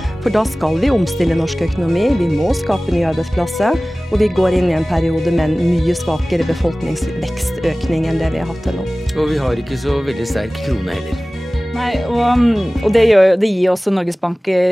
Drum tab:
HH |x-o-x-o-x-o-x-o-|x-o-x-o-x-o-x-o-|x-o-x-o-x-o-x-o-|x-o-x-o-x-o-----|
SD |----o-------o---|----o-------o---|----o-------o---|----o-------o-oo|
BD |o---o---o---o---|o---o---o---o---|o---o---o---o---|o---o---o---o---|

HH |x-o-x-o-x-o-x-o-|x-o-x-o-x-o-x-o-|x-o-x-o-x-o-x-o-|x-o-x-o-x-o-x-o-|
SD |----o-------o---|----o-------o---|----o-------o---|----o-------o---|
BD |o---o---o---o---|o---o---o---o---|o---o---o---o---|o---o---o---o---|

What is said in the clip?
For da skal vi omstille norsk økonomi, vi må skape nye arbeidsplasser. Og vi går inn i en periode med en mye svakere befolkningsvekstøkning enn det vi har hatt til nå. Og vi har ikke så veldig sterk krone heller. Nei, og, og det, gjør, det, gir også Norges Bank